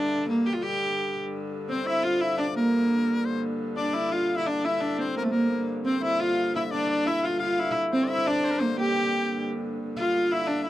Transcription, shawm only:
0, 0, Header, 1, 2, 480
1, 0, Start_track
1, 0, Tempo, 346220
1, 646, Time_signature, 6, 3, 24, 8
1, 14829, End_track
2, 0, Start_track
2, 0, Title_t, "Shawm"
2, 0, Program_c, 0, 111
2, 2355, Note_on_c, 0, 72, 71
2, 2594, Note_on_c, 0, 76, 82
2, 2615, Note_off_c, 0, 72, 0
2, 2826, Note_off_c, 0, 76, 0
2, 2842, Note_on_c, 0, 77, 74
2, 3054, Note_off_c, 0, 77, 0
2, 3082, Note_on_c, 0, 76, 78
2, 3327, Note_on_c, 0, 74, 77
2, 3348, Note_off_c, 0, 76, 0
2, 3548, Note_off_c, 0, 74, 0
2, 3557, Note_on_c, 0, 70, 77
2, 4505, Note_on_c, 0, 72, 64
2, 4526, Note_off_c, 0, 70, 0
2, 4745, Note_off_c, 0, 72, 0
2, 5218, Note_on_c, 0, 74, 74
2, 5668, Note_off_c, 0, 74, 0
2, 5705, Note_on_c, 0, 77, 69
2, 6063, Note_on_c, 0, 76, 70
2, 6083, Note_off_c, 0, 77, 0
2, 6186, Note_on_c, 0, 74, 69
2, 6207, Note_off_c, 0, 76, 0
2, 6427, Note_off_c, 0, 74, 0
2, 6444, Note_on_c, 0, 76, 75
2, 6882, Note_off_c, 0, 76, 0
2, 6923, Note_on_c, 0, 72, 71
2, 7139, Note_off_c, 0, 72, 0
2, 7168, Note_on_c, 0, 70, 70
2, 7249, Note_off_c, 0, 70, 0
2, 7364, Note_on_c, 0, 70, 65
2, 7843, Note_off_c, 0, 70, 0
2, 8122, Note_on_c, 0, 72, 69
2, 8338, Note_off_c, 0, 72, 0
2, 8370, Note_on_c, 0, 76, 80
2, 8602, Note_on_c, 0, 77, 82
2, 8623, Note_off_c, 0, 76, 0
2, 9074, Note_off_c, 0, 77, 0
2, 9080, Note_on_c, 0, 76, 70
2, 9304, Note_on_c, 0, 74, 82
2, 9325, Note_off_c, 0, 76, 0
2, 9544, Note_off_c, 0, 74, 0
2, 9563, Note_on_c, 0, 74, 65
2, 9777, Note_off_c, 0, 74, 0
2, 9787, Note_on_c, 0, 76, 84
2, 10009, Note_off_c, 0, 76, 0
2, 10025, Note_on_c, 0, 77, 70
2, 10243, Note_off_c, 0, 77, 0
2, 10251, Note_on_c, 0, 77, 82
2, 10702, Note_off_c, 0, 77, 0
2, 10974, Note_on_c, 0, 72, 74
2, 11215, Note_on_c, 0, 76, 82
2, 11236, Note_off_c, 0, 72, 0
2, 11461, Note_on_c, 0, 74, 78
2, 11481, Note_off_c, 0, 76, 0
2, 11710, Note_on_c, 0, 72, 83
2, 11731, Note_off_c, 0, 74, 0
2, 11794, Note_on_c, 0, 70, 68
2, 11815, Note_off_c, 0, 72, 0
2, 11896, Note_on_c, 0, 72, 74
2, 11917, Note_off_c, 0, 70, 0
2, 12173, Note_off_c, 0, 72, 0
2, 12181, Note_on_c, 0, 79, 73
2, 13078, Note_off_c, 0, 79, 0
2, 13867, Note_on_c, 0, 77, 82
2, 14334, Note_on_c, 0, 76, 73
2, 14355, Note_off_c, 0, 77, 0
2, 14799, Note_off_c, 0, 76, 0
2, 14829, End_track
0, 0, End_of_file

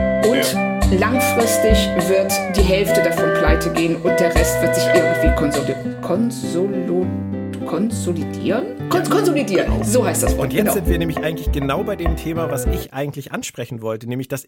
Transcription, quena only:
0, 0, Header, 1, 2, 480
1, 0, Start_track
1, 0, Tempo, 591716
1, 665, Time_signature, 6, 3, 24, 8
1, 10433, End_track
2, 0, Start_track
2, 0, Title_t, "Quena"
2, 0, Program_c, 0, 77
2, 0, Note_on_c, 0, 72, 74
2, 437, Note_on_c, 0, 74, 67
2, 449, Note_off_c, 0, 72, 0
2, 671, Note_off_c, 0, 74, 0
2, 925, Note_on_c, 0, 74, 76
2, 1138, Note_off_c, 0, 74, 0
2, 1159, Note_on_c, 0, 72, 82
2, 1837, Note_off_c, 0, 72, 0
2, 1862, Note_on_c, 0, 74, 69
2, 2085, Note_off_c, 0, 74, 0
2, 2336, Note_on_c, 0, 71, 84
2, 2561, Note_off_c, 0, 71, 0
2, 2576, Note_on_c, 0, 67, 80
2, 3025, Note_off_c, 0, 67, 0
2, 3295, Note_on_c, 0, 71, 88
2, 3520, Note_off_c, 0, 71, 0
2, 3531, Note_on_c, 0, 71, 84
2, 4701, Note_off_c, 0, 71, 0
2, 10433, End_track
0, 0, End_of_file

